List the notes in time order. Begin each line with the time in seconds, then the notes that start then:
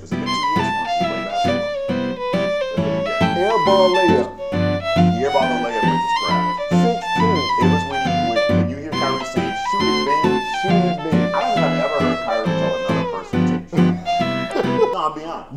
0.11 C3 G3 B3 E4 G4
0.27 C6
0.43 B5
0.56 C3 G3 B3 E4 G4 A5
0.87 F5
1.00 C3 G3 B3 E4 G4 E5
1.31 F5
1.44 C3 G3 B3 E4 G4 D5
1.75 C#5
1.88 C3 G3 B3 E4 G4 C5
2.18 B4
2.33 C3 G3 B3 E4 G4 D5
2.61 C5
2.76 A2 E3 G3 C#4 E4 A4 C#5
3.06 E5
3.20 A2 E3 G3 C#4 E4 A4 G5
3.50 B5
3.65 D3 A3 C4 F#4 A4 C6
3.94 A5
4.08 D3 A3 C4 F#4 A4
4.38 C#5
4.52 G2 D3 F3 B3 D4 G4 D5
4.82 E5
4.96 G2 D3 F3 B3 D4 G4 F5
5.27 F#5
5.40 E3 B3 D4 G4 G5
5.71 A5
5.82 E3 B3 D4 G4
5.87 A#5
6.16 C6
6.28 F3 C4 D4 A4 B5
6.59 D5
6.71 F3 C4 D4 A4 F5
7.03 A5
7.15 G2 D3 F3 B3 D4 G4
7.20 B5
7.35 C6
7.49 B5
7.60 G2 D3 F3 B3 D4 G4 A5
7.92 G5
8.05 G2 D3 F3 B3 D4 G4 F5
8.35 D5
8.49 G2 D3 F3 B3 D4 G4
8.92 C3 G3 B3 E4 G4 C6
9.22 E5
9.36 C3 G3 B3 E4 G4 G5
9.65 B5
9.79 D3 A3 C4 F#4 A4 C6
10.08 B5
10.23 D3 A3 C4 F#4 A4 A5
10.54 G5
10.68 D3 F3 A#3 D4 G4 F5
11.00 A4
11.11 D3 F3 A#3 D4 G4 D5
11.41 F5
11.55 E3 B3 D4 G#4 E5
12.00 E3 B3 D4 G#4
12.30 D5
12.45 A2 E3 G3 C4 E4 A4 C5
12.88 A2 E3 G3 C4 E4 A4
13.33 G2 D3 F3 B3 D4 G4
13.77 G2 D3 F3 B3 D4 G4
14.06 F5
14.19 C3 G3 B3 E4 G4 E5
14.52 G4
14.63 C3 G3 B3 E4 G4 B4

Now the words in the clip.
This has been two years for him since he played basketball. It's been, a, yeah. Air ball layup. He airballed the layup, which was trash. Six ten. It was when he, when you hear Kyrie saying, shoot it, Ben. Shoot it, Ben. I don't think I've ever heard Kyrie tell another person to take a shot. no, I'll be honest.